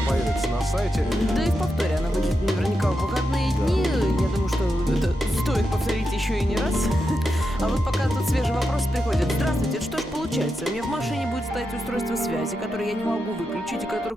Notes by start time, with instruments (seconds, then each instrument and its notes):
0.02 snare, high bongo
0.08 detuned saw bass G1, tine electric piano G3 A#3 F4 A4, grand piano F5, kick, closed hi-hat, crash, ride bell
0.19 snare
0.26 grand piano F5, kick, snare, closed hi-hat, ride bell
0.36 snare
0.44 snare, closed hi-hat, ride bell
0.60 grand piano G5, snare, closed hi-hat, ride bell
0.78 closed hi-hat, ride bell
0.95 kick, closed hi-hat, ride bell, high conga
1.03 tine electric piano G3 A#3 F4 A4
1.12 snare, closed hi-hat, ride bell
1.21 snare, high bongo, high conga
1.28 detuned saw bass F1, tine electric piano G3 A#3 F4 A4, grand piano F5, snare, closed hi-hat, ride bell, high bongo
1.38 high conga
1.45 detuned saw bass D#2, tine electric piano G3 D4 D#4 A#4, grand piano D5, kick, closed hi-hat, ride bell
1.55 snare
1.63 kick, closed hi-hat, ride bell
1.79 grand piano D#5, snare, closed hi-hat, ride bell
1.89 snare
1.97 detuned saw bass D#1, closed hi-hat, ride bell
2.07 closed hi-hat
2.13 tine electric piano G3 D4 D#4 C5, closed hi-hat, ride bell
2.23 snare
2.31 kick, closed hi-hat, ride bell
2.40 detuned saw bass A#1
2.48 detuned saw bass G2, snare, closed hi-hat, ride bell
2.57 tine electric piano G3 D4 D#4 A#4, kick, high bongo
2.64 grand piano G5, snare, closed hi-hat, ride bell, high conga
2.74 snare, high bongo
2.81 detuned saw bass C2, tine electric piano D#3 C4 D4 A#4, grand piano C6, kick, closed hi-hat, ride bell
2.92 snare
2.97 grand piano C6, kick, snare, closed hi-hat, ride bell
3.09 snare
3.16 snare, closed hi-hat, ride bell
3.32 grand piano A5, snare, closed hi-hat, ride bell
3.50 closed hi-hat, ride bell
3.67 kick, closed hi-hat, ride bell, high conga
3.76 tine electric piano D#3 C4 D4 A#4
3.85 snare, closed hi-hat, ride bell
3.93 snare, high bongo, high conga
4.00 detuned saw bass A#1, tine electric piano D#3 C4 D4 A#4, grand piano A#5, snare, closed hi-hat, ride bell, high bongo
4.10 high conga
4.17 detuned saw bass A#1, tine electric piano D3 A#3 C4 A4, grand piano C6, kick, closed hi-hat, ride bell
4.28 snare
4.35 kick, closed hi-hat, ride bell, high bongo, high conga
4.51 grand piano A#5, snare, closed hi-hat, ride bell
4.62 snare
4.70 detuned saw bass F1, closed hi-hat, ride bell
4.79 closed hi-hat
4.86 tine electric piano D3 A#3 C4 A#4, closed hi-hat, ride bell
4.96 snare
5.04 kick, closed hi-hat, ride bell
5.21 detuned saw bass F1, snare, closed hi-hat, ride bell
5.29 tine electric piano D3 A#3 C4 A4, kick, high bongo
5.37 detuned saw bass A#1, grand piano C6, snare, closed hi-hat, ride bell, high conga
5.47 snare, high bongo
5.54 detuned saw bass G1, tine electric piano G3 A#3 F4 A4, grand piano G5, kick, closed hi-hat, ride bell
5.64 snare
5.71 grand piano G5, kick, snare, closed hi-hat, ride bell
5.81 snare
5.89 snare, closed hi-hat, ride bell
6.05 grand piano A5, snare, closed hi-hat, ride bell
6.23 closed hi-hat, ride bell
6.40 kick, closed hi-hat, ride bell, high conga
6.49 tine electric piano G3 A#3 F4 A4
6.57 snare, closed hi-hat, ride bell
6.66 snare, high bongo, high conga
6.73 detuned saw bass F1, tine electric piano G3 A#3 F4 A4, grand piano C6, snare, closed hi-hat, ride bell, high bongo
6.84 high conga
6.89 detuned saw bass D#2, tine electric piano G3 D4 D#4 A#4, grand piano A#5, kick, closed hi-hat, ride bell
7.01 snare
7.07 grand piano A#5, kick, closed hi-hat, ride bell
7.26 snare, closed hi-hat, ride bell
7.35 snare
7.40 detuned saw bass D#1, grand piano C6, closed hi-hat, ride bell
7.52 closed hi-hat
7.59 tine electric piano G3 D4 D#4 C5, closed hi-hat, ride bell
7.69 snare
7.77 kick, closed hi-hat, ride bell
7.86 detuned saw bass A#1
7.94 detuned saw bass G2, snare, closed hi-hat, ride bell
8.02 tine electric piano G3 D4 D#4 A#4, kick, high bongo
8.09 grand piano A#5, snare, closed hi-hat, ride bell, high conga
8.20 snare, high bongo
8.27 detuned saw bass C2, tine electric piano D#3 C4 D4 A#4, kick, closed hi-hat, ride bell
8.37 snare
8.43 grand piano F5, kick, snare, closed hi-hat, ride bell
8.54 snare
8.62 snare, closed hi-hat, ride bell
8.79 snare, closed hi-hat, ride bell
8.95 grand piano F5, closed hi-hat, ride bell
9.12 grand piano D#5, kick, snare, closed hi-hat, ride bell, high conga
9.21 tine electric piano D#3 C4 D4 A#4, snare, closed hi-hat
9.30 snare, closed hi-hat, ride bell
9.39 snare, high bongo, high conga
9.46 detuned saw bass A#1, tine electric piano D#3 C4 D4 A#4, grand piano D5, snare, closed hi-hat, ride bell, high bongo
9.57 high conga
9.63 tine electric piano D3 A#3 C4 A4, closed hi-hat, ride bell
9.73 snare
9.81 closed hi-hat, ride bell, high bongo, high conga
9.98 snare, closed hi-hat, ride bell
10.07 snare
10.15 snare, closed hi-hat, ride bell
10.24 closed hi-hat, high conga
10.31 tine electric piano D3 A#3 C4 A#4, closed hi-hat, ride bell
10.41 snare, high bongo
10.49 closed hi-hat, ride bell
10.58 snare
10.66 snare, closed hi-hat, ride bell
10.76 high bongo
10.82 grand piano A#5, snare, closed hi-hat, ride bell, high conga
10.93 snare, high bongo
10.99 string section G3 A#3 F4 A4, tine electric piano A#3 G4 A4 F5, grand piano F5, crash, sub drop
11.16 grand piano F5
11.50 grand piano G5
11.94 tine electric piano A#3 G4 A4 F5
12.19 tine electric piano A#3 G4 A4 F5, grand piano F5
12.35 tine electric piano A#3 D#4 G4 D5, string section A#3 D#4 A#4, grand piano D5
12.70 grand piano D#5
13.04 tine electric piano A#3 D#4 G4 D#5
13.47 tine electric piano A#3 D#4 G4 D5
13.55 grand piano A#5
13.68 grand piano F5 G5
13.72 string section A#3 D4 C5, tine electric piano C4 D#4 A#4 D5
13.89 grand piano F5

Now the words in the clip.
появится на сайте. Да и в повторе она выйдет наверняка в выходные Да. дни. Я думаю, что это стоит повторить еще и не раз. А вот пока тут свежий вопрос приходит. Здравствуйте, это что ж получается? У меня в машине будет стоять устройство связи, которое я не могу выключить, и которое